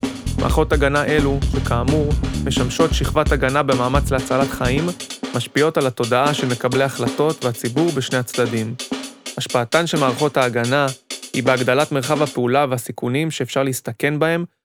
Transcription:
0.03 snare, closed hi-hat
0.15 closed hi-hat
0.26 fingered electric bass E1, closed hi-hat
0.38 snare
0.49 kick, closed hi-hat
0.73 kick, closed hi-hat
0.96 closed hi-hat
1.07 snare
1.18 fingered electric bass G1, snare, closed hi-hat
1.42 fingered electric bass E1, kick, closed hi-hat
1.54 snare
1.65 closed hi-hat
1.88 snare, closed hi-hat
2.11 kick, closed hi-hat
2.23 snare
2.34 fingered electric bass D2, closed hi-hat
2.56 fingered electric bass A1, snare, closed hi-hat
2.80 snare, closed hi-hat
2.91 kick
3.03 fingered electric bass E1, closed hi-hat
3.26 kick, closed hi-hat
3.49 closed hi-hat
3.72 snare, closed hi-hat
3.84 closed hi-hat
3.95 fingered electric bass E1, kick, closed hi-hat
4.18 snare, closed hi-hat
4.30 snare
4.41 snare, closed hi-hat
4.53 muted fingered electric bass stroke
4.65 fingered electric bass A1, closed hi-hat
4.77 snare
4.88 closed hi-hat
5.00 closed hi-hat
5.10 closed hi-hat
5.23 snare
5.34 closed hi-hat
5.57 closed hi-hat
5.81 closed hi-hat
6.03 closed hi-hat
6.25 snare, closed hi-hat
6.38 snare
6.50 closed hi-hat
6.72 snare, closed hi-hat
6.95 closed hi-hat
7.06 snare, closed hi-hat
7.29 closed hi-hat
7.42 closed hi-hat
7.54 closed hi-hat
7.65 closed hi-hat
7.76 snare
7.88 closed hi-hat
8.11 closed hi-hat
8.34 closed hi-hat
8.45 snare
8.57 closed hi-hat
8.79 closed hi-hat
8.92 snare
9.03 closed hi-hat
9.26 closed hi-hat
9.49 closed hi-hat
9.72 closed hi-hat
9.96 snare, closed hi-hat
10.08 snare
10.18 closed hi-hat
10.42 closed hi-hat
10.64 closed hi-hat
10.88 closed hi-hat
11.10 closed hi-hat
11.23 closed hi-hat
11.34 closed hi-hat
11.46 snare
11.57 closed hi-hat
11.80 closed hi-hat
12.03 closed hi-hat
12.15 snare
12.26 closed hi-hat

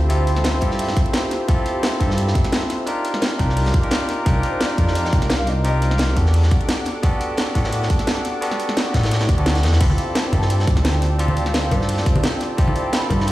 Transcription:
Already playing: detuned saw bass D2, tine electric piano C4 E4 F4 G4 A4, analog synth pad G4 C5 E5, soft synth lead E5
0.09 tine electric piano C4 E4 F4 G4 A4, soft synth lead C5, closed hi-hat
0.27 closed hi-hat
0.36 snare
0.44 snare, closed hi-hat
0.61 detuned saw bass G2, tine electric piano C4 E4 F4 G4 A4, kick, closed hi-hat
0.71 snare
0.79 closed hi-hat, open hi-hat
0.88 snare
0.97 kick, closed hi-hat
1.06 closed hi-hat
1.13 snare, closed hi-hat
1.31 snare, closed hi-hat
1.47 tine electric piano C4 E4 F4 G4 A4, kick, closed hi-hat
1.66 closed hi-hat
1.83 snare, closed hi-hat
2.00 detuned saw bass G2, tine electric piano C4 E4 F4 G4 A4, kick, closed hi-hat
2.10 snare
2.18 closed hi-hat
2.27 snare
2.35 kick, closed hi-hat
2.44 snare, closed hi-hat
2.52 snare, closed hi-hat
2.62 snare
2.70 snare, closed hi-hat
2.86 tine electric piano D4 D#4 F4 G4 A#4, analog synth pad A#4 D6, closed hi-hat
3.05 closed hi-hat
3.14 snare
3.22 snare, closed hi-hat
3.38 detuned saw bass C2, tine electric piano D4 D#4 F4 G4 A#4, kick, closed hi-hat
3.49 snare
3.57 closed hi-hat, open hi-hat
3.66 snare
3.74 kick, closed hi-hat
3.82 tine electric piano D4 D#4 F4 G4 A#4, closed hi-hat
3.91 snare, closed hi-hat
4.09 snare, closed hi-hat
4.25 detuned saw bass C2, tine electric piano D4 D#4 F4 G4 A#4, kick, closed hi-hat
4.43 soft synth lead C5, closed hi-hat
4.61 soft synth lead D5, snare, closed hi-hat
4.77 detuned saw bass F2, tine electric piano D4 D#4 F4 G4 A#4, kick, closed hi-hat
4.87 snare
4.95 soft synth lead D#5, closed hi-hat
5.05 snare
5.13 detuned saw bass C2, soft synth lead G5, kick, closed hi-hat
5.22 snare, closed hi-hat
5.30 soft synth lead F5, snare, closed hi-hat
5.39 snare
5.47 soft synth lead D#5, snare, closed hi-hat
5.64 tine electric piano C4 D#4 F4 G4 A#4, soft synth lead D#5, closed hi-hat
5.82 closed hi-hat
5.91 snare
5.98 snare, closed hi-hat
6.16 detuned saw bass E2, tine electric piano B3 D4 F#4 G4 A4, analog synth pad A4 F#5, kick, closed hi-hat
6.26 snare
6.33 closed hi-hat, open hi-hat
6.43 snare
6.51 kick, closed hi-hat
6.61 closed hi-hat
6.69 snare, closed hi-hat
6.86 snare, closed hi-hat
7.02 tine electric piano B3 D4 F#4 G4 A4, kick, closed hi-hat
7.21 closed hi-hat
7.37 snare, closed hi-hat
7.54 detuned saw bass A2, tine electric piano B3 D4 F#4 G4 A4, kick, closed hi-hat
7.64 snare
7.73 closed hi-hat
7.83 snare
7.90 kick, closed hi-hat
7.99 snare, closed hi-hat
8.07 snare, closed hi-hat
8.17 snare
8.25 snare, closed hi-hat
8.41 tine electric piano B3 D4 F#4 G4 A4, closed hi-hat
8.51 snare
8.60 closed hi-hat
8.69 snare
8.77 snare, closed hi-hat
8.93 detuned saw bass A2, tine electric piano B3 D4 F#4 G4 A4, kick, snare, closed hi-hat
9.03 snare, closed hi-hat
9.11 snare, closed hi-hat
9.21 snare, closed hi-hat
9.29 detuned saw bass D2, kick, closed hi-hat
9.37 tine electric piano B3 D4 F#4 G4 A4, closed hi-hat
9.46 snare, closed hi-hat
9.55 snare, closed hi-hat
9.63 detuned saw bass E2, snare, closed hi-hat
9.73 snare, closed hi-hat
9.80 detuned saw bass D2, tine electric piano C4 E4 F4 G4 A4, analog synth pad C5 D5 G5, kick, closed hi-hat, crash
9.90 high conga
9.98 soft synth lead F5, closed hi-hat
10.15 soft synth lead A5, snare, closed hi-hat
10.32 detuned saw bass G2, tine electric piano C4 E4 F4 G4 A4, kick, closed hi-hat, high bongo, high conga
10.42 snare, high bongo
10.50 soft synth lead G5, closed hi-hat
10.59 snare
10.67 detuned saw bass D2, kick, closed hi-hat
10.76 snare, closed hi-hat, high conga
10.85 snare, closed hi-hat
10.94 snare
11.02 snare, closed hi-hat
11.18 tine electric piano C4 D4 F4 G4 A4, soft synth lead F5, closed hi-hat
11.28 high conga
11.37 closed hi-hat
11.46 snare
11.54 snare, closed hi-hat
11.70 detuned saw bass G2, tine electric piano C4 D4 F4 G4 A4, kick, closed hi-hat, high bongo, high conga
11.81 snare, high bongo
11.88 closed hi-hat, open hi-hat
11.98 snare
12.06 kick, closed hi-hat
12.16 closed hi-hat, high conga
12.23 snare, closed hi-hat
12.40 snare, closed hi-hat
12.57 tine electric piano C4 E4 F4 G4 A4, kick, closed hi-hat
12.68 high conga
12.75 soft synth lead G5, closed hi-hat
12.92 soft synth lead B5, snare, closed hi-hat
13.09 detuned saw bass G2, tine electric piano C4 E4 F4 G4 A4, kick, closed hi-hat, high bongo, high conga
13.20 snare, high bongo
13.27 soft synth lead A5, closed hi-hat

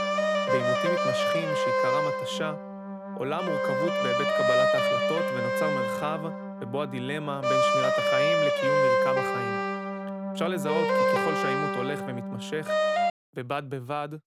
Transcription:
Already playing: duduk G3, kamancheh D5
0.17 kamancheh D#5
0.35 kamancheh D5
0.49 kamancheh C5
0.62 kamancheh D#5
0.75 kamancheh D5
0.86 kamancheh C5
0.97 kamancheh D5
1.07 kamancheh D#5
1.20 kamancheh D5
1.35 kamancheh C5
2.32 duduk G3
3.39 kamancheh D5
3.47 kamancheh C5
3.88 kamancheh D5
4.29 kamancheh D#5
4.78 kamancheh D5
5.17 kamancheh C5
5.60 duduk G3
7.44 kamancheh D5
7.83 kamancheh D#5
7.98 kamancheh D5
8.49 kamancheh C5
8.89 duduk G3
9.17 kamancheh G4
10.67 kamancheh A#4
10.89 kamancheh C5
11.15 kamancheh G4
12.20 duduk G3
12.66 kamancheh D#5
12.96 kamancheh F5

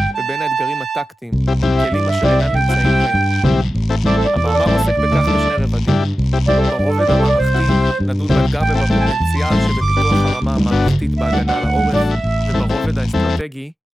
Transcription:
Already playing: accordion G5
0.15 accordion A5
1.32 fingered electric bass C2, high conga, long guiro
1.47 transistor combo organ C4 E4 G4
1.62 transistor combo organ C4 E4 G4, high conga, short guiro
1.78 accordion E5, short guiro
1.92 fingered electric bass G2, accordion D5, high conga, long guiro
2.09 accordion E5
2.23 fingered electric bass C2, transistor combo organ C4 E4 G4, accordion D5, high conga, short guiro
2.39 accordion E5, short guiro
2.53 fingered electric bass C2, accordion G5, high conga, long guiro
2.68 transistor combo organ C4 E4 F#4
2.84 transistor combo organ C4 E4 G4, high conga, short guiro
3.00 short guiro
3.14 fingered electric bass G2, high conga, long guiro
3.44 fingered electric bass B1, transistor combo organ C4 E4 G4, high conga, low conga, short guiro
3.61 short guiro
3.75 fingered electric bass A1, high conga, long guiro
3.89 transistor combo organ C4 E4 A4
4.04 transistor combo organ C4 E4 A4, accordion D5, high conga, short guiro
4.17 accordion A4
4.21 accordion D5, short guiro
4.36 fingered electric bass E2, accordion D5, high conga, long guiro
4.46 accordion A4
4.55 accordion D5
4.66 fingered electric bass A1, transistor combo organ C4 E4 A4, accordion D5, high conga, short guiro
4.76 accordion A4
4.82 short guiro
4.87 accordion D5
4.97 fingered electric bass D2, accordion D5, high conga, long guiro
5.11 transistor combo organ D4 E4 A4, low conga
5.27 transistor combo organ D4 E4 A4, high conga, short guiro
5.43 short guiro
5.58 fingered electric bass A1, high conga, long guiro
5.87 fingered electric bass G2, transistor combo organ D4 E4 G4, high conga, low conga, short guiro
6.04 short guiro
6.18 fingered electric bass C2, high conga, long guiro
6.33 transistor combo organ C4 E4 G4
6.48 transistor combo organ C4 E4 G4, accordion D5, high conga, short guiro
6.58 accordion A4
6.64 accordion D5, short guiro
6.78 fingered electric bass G2, accordion D5, high conga, long guiro
6.89 accordion A4
6.99 accordion D5
7.08 fingered electric bass C2, transistor combo organ C4 E4 G4, accordion D5, high conga, short guiro
7.19 accordion A4
7.25 accordion D5, short guiro
7.38 fingered electric bass C2, accordion C5, high conga, long guiro
7.54 transistor combo organ C4 E4 F#4
7.69 transistor combo organ C4 E4 G4, high conga, short guiro
7.85 short guiro
7.99 fingered electric bass G2, high conga, long guiro
8.29 fingered electric bass C2, transistor combo organ C4 E4 G4, high conga, low conga, short guiro
8.46 short guiro
8.60 fingered electric bass A1, accordion G5, high conga, long guiro
8.74 transistor combo organ C4 E4 A4, accordion G5
8.90 transistor combo organ C4 E4 A4, accordion G5, high conga, short guiro
9.01 accordion G#5
9.05 accordion A5, short guiro
9.20 fingered electric bass E2, high conga, long guiro
9.36 accordion C6
9.50 fingered electric bass A1, transistor combo organ C4 E4 A4, high conga, short guiro
9.67 short guiro
9.81 fingered electric bass G1, accordion D6, high conga, long guiro
9.96 transistor combo organ B3 D4 G4
10.11 transistor combo organ B3 D4 G4, high conga, short guiro
10.27 short guiro
10.41 fingered electric bass D2, high conga, long guiro
10.56 high conga
10.71 fingered electric bass G1, transistor combo organ B3 D4 F#4, short guiro
10.87 low conga, short guiro
11.02 fingered electric bass D2, long guiro
11.18 accordion E5
11.32 transistor combo organ D4 F#4 A4, accordion F#5, high conga, short guiro
11.48 transistor combo organ D4 F#4 C5, accordion F#5, short guiro
11.63 fingered electric bass D2, long guiro
11.78 high conga
11.93 fingered electric bass A1, transistor combo organ D4 F#4 A4, accordion D5, high conga, short guiro
12.10 accordion E5, short guiro
12.24 fingered electric bass A1, long guiro
12.53 transistor combo organ C4 E4 A4, high conga, short guiro
12.69 transistor combo organ C4 E4 A4, short guiro
12.84 fingered electric bass A1, long guiro
13.14 fingered electric bass E2, transistor combo organ C4 E4 A4, high conga, short guiro
13.29 short guiro

